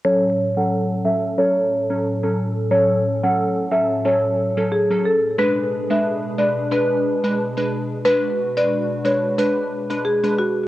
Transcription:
0.05 5.35 A2 medium
0.05 0.24 F#3 medium
0.05 5.34 F#3 medium
0.05 0.25 C#4 medium
0.05 5.34 C#4 medium
0.05 5.34 A4 medium
0.05 0.25 A4 loud
0.05 0.31 C#5 loud
0.57 1.01 F#3 medium
0.57 1.01 C#4 medium
0.57 1.02 A4 medium
0.57 0.68 F#5 medium
1.05 1.36 F#3 medium
1.05 1.36 C#4 medium
1.05 1.36 A4 medium
1.05 1.20 E5 medium
1.38 1.86 F#3 medium
1.38 1.86 C#4 medium
1.38 1.86 A4 loud
1.38 1.87 C#5 medium
1.90 2.06 F#3 medium
1.90 2.06 C#4 medium
1.90 2.06 A4 medium
2.23 2.39 F#3 medium
2.23 2.39 C#4 medium
2.23 2.40 A4 medium
2.71 2.91 F#3 medium
2.71 2.91 C#4 medium
2.71 2.91 A4 loud
2.71 2.98 C#5 loud
3.23 3.68 F#3 medium
3.23 3.68 C#4 medium
3.23 3.68 A4 medium
3.23 3.35 F#5 medium
3.71 4.03 F#3 medium
3.71 4.03 C#4 medium
3.71 4.03 A4 medium
3.71 3.86 E5 medium
4.05 4.52 F#3 medium
4.05 4.53 C#4 medium
4.05 4.53 A4 medium
4.05 4.54 C#5 medium
4.57 4.73 F#3 medium
4.57 4.73 C#4 medium
4.57 4.73 A4 medium
4.72 4.87 G#4 medium
4.90 5.06 F#3 medium
4.90 5.06 C#4 medium
4.90 5.06 A4 medium
5.05 5.20 A4 medium
5.38 10.67 B2 medium
5.38 5.58 G#3 medium
5.38 10.67 G#3 medium
5.38 5.58 D4 medium
5.38 10.67 D4 medium
5.38 8.02 G#4 medium
5.38 5.65 B4 loud
5.38 5.58 B4 loud
5.90 6.35 G#3 medium
5.90 6.35 D4 medium
5.90 6.35 B4 medium
5.90 6.02 E5 medium
6.38 6.69 G#3 medium
6.38 6.69 D4 medium
6.38 6.70 B4 medium
6.38 6.53 D5 medium
6.71 7.19 G#3 medium
6.71 7.19 D4 medium
6.71 7.19 B4 loud
6.71 7.21 B4 loud
7.24 7.39 G#3 medium
7.24 7.40 D4 medium
7.24 7.40 B4 medium
7.57 7.73 G#3 medium
7.57 7.73 D4 medium
7.57 7.73 B4 medium
8.05 8.25 G#3 medium
8.05 8.25 D4 medium
8.05 10.67 F#4 medium
8.05 8.31 B4 loud
8.05 8.25 B4 loud
8.57 9.01 G#3 medium
8.57 9.02 D4 medium
8.57 9.02 B4 medium
8.57 8.69 D5 medium
9.05 9.36 G#3 medium
9.05 9.36 D4 medium
9.05 9.36 B4 medium
9.05 9.20 C#5 medium
9.38 9.86 G#3 medium
9.38 9.86 D4 medium
9.38 9.87 B4 medium
9.38 9.86 B4 loud
9.90 10.06 G#3 medium
9.90 10.06 D4 medium
9.90 10.06 B4 medium
10.05 10.20 G#4 medium
10.24 10.39 G#3 medium
10.24 10.40 D4 medium
10.24 10.40 B4 medium
10.39 10.53 F#4 medium

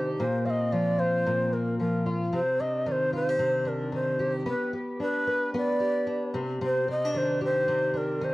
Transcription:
0.00 0.18 C3 medium
0.00 0.25 D#3 medium
0.00 0.25 D4 medium
0.00 0.25 G4 medium
0.18 1.25 A#2 medium
0.18 0.47 C5 medium
0.45 1.52 C4 soft
0.45 0.51 F5 medium
0.50 0.74 D#5 medium
0.72 1.79 F3 medium
0.72 1.01 D5 medium
0.98 2.05 F4 medium
0.98 1.55 C5 medium
1.26 2.32 A#2 medium
1.53 2.59 C4 soft
1.53 1.79 A#4 medium
1.80 2.39 F3 medium
1.80 2.19 A#4 medium
2.06 2.39 F4 medium
2.33 3.38 C3 medium
2.33 2.62 C5 medium
2.60 3.65 D4 soft
2.60 2.90 D#5 medium
2.86 3.91 D#3 medium
2.86 2.93 D5 medium
2.92 3.14 C5 medium
3.13 3.29 F4 medium
3.13 3.69 C5 medium
3.29 4.18 G4 soft
3.39 4.53 C3 medium
3.65 4.73 D4 soft
3.65 3.94 A#4 medium
3.92 4.46 D#3 medium
3.92 4.34 C5 medium
4.19 4.73 G4 medium
4.46 5.53 B3 medium
4.46 4.72 B4 medium
4.73 5.80 G4 soft
5.00 6.06 D4 medium
5.00 5.51 B4 medium
5.27 6.41 B4 medium
5.54 6.41 B3 medium
5.54 6.32 D5 medium
5.80 6.88 G4 soft
6.07 6.64 D4 medium
6.34 6.60 C3 medium
6.61 7.67 C3 medium
6.65 6.88 C5 medium
6.88 7.05 C4 soft
6.88 7.19 D#5 medium
7.05 7.93 D4 soft
7.14 8.20 D#3 medium
7.14 7.43 C5 medium
7.41 8.34 G4 medium
7.41 7.99 C5 medium
7.68 8.34 C3 medium
7.94 8.34 D4 medium
7.94 8.26 A#4 medium
8.21 8.34 D#3 medium
8.21 8.34 C5 medium

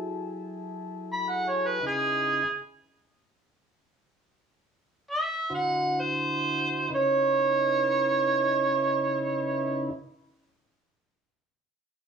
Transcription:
0.00 1.79 F#3 medium
0.00 1.79 E4 medium
0.00 1.79 G#4 medium
0.00 1.80 A4 medium
1.13 1.32 B5 medium
1.30 1.51 F#5 medium
1.49 1.69 C#5 medium
1.67 1.83 B4 medium
1.81 2.43 C#3 medium
1.81 2.43 D#4 medium
1.81 2.43 E4 medium
1.81 2.42 B4 medium
1.87 2.59 G#4 medium
5.11 5.51 E5 medium
5.50 6.89 D3 medium
5.50 6.89 E4 medium
5.50 6.89 F#4 medium
5.50 6.89 C5 medium
5.55 6.02 F#5 medium
6.00 6.90 C5 medium
6.89 9.89 C#3 medium
6.89 9.90 D#4 medium
6.89 9.90 E4 medium
6.89 9.90 B4 medium
6.95 9.94 C#5 loud

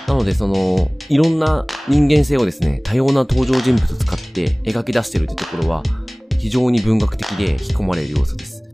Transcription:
0.08 kick medium
0.08 closed hi-hat medium
0.20 closed hi-hat soft
0.31 kick loud
0.31 closed hi-hat medium
0.54 open hi-hat medium
0.77 kick loud
0.77 closed hi-hat medium
1.00 closed hi-hat medium
1.24 closed hi-hat medium
1.46 kick loud
1.46 closed hi-hat medium
1.70 clap loud
1.70 closed hi-hat medium
1.93 kick medium
1.93 closed hi-hat medium
2.16 kick medium
2.16 closed hi-hat medium
2.39 closed hi-hat medium
2.62 kick loud
2.62 closed hi-hat medium
2.85 closed hi-hat medium
3.08 closed hi-hat medium
3.31 kick loud
3.31 closed hi-hat medium
3.37 closed hi-hat medium
3.43 closed hi-hat medium
3.49 closed hi-hat soft
3.54 clap loud
3.54 closed hi-hat medium
3.78 kick medium
3.78 closed hi-hat medium
4.01 kick loud
4.01 closed hi-hat soft
4.06 closed hi-hat medium
4.12 closed hi-hat medium
4.18 closed hi-hat medium
4.24 closed hi-hat soft
4.24 open hi-hat medium
4.35 closed hi-hat medium
4.47 kick loud
4.47 closed hi-hat medium
4.70 closed hi-hat medium
4.93 closed hi-hat medium
5.16 kick loud
5.16 closed hi-hat medium
5.39 clap loud
5.39 closed hi-hat medium
5.62 kick medium
5.62 closed hi-hat medium
5.85 kick loud
5.85 closed hi-hat medium
6.08 closed hi-hat medium
6.31 kick loud
6.31 closed hi-hat medium
6.54 closed hi-hat medium
6.77 closed hi-hat medium
7.00 kick loud
7.00 closed hi-hat medium
7.23 clap loud
7.23 closed hi-hat medium
7.47 kick medium
7.47 closed hi-hat medium
7.58 closed hi-hat soft
7.69 kick loud
7.69 closed hi-hat medium
7.93 open hi-hat medium
8.16 kick loud
8.16 closed hi-hat medium
8.39 closed hi-hat medium

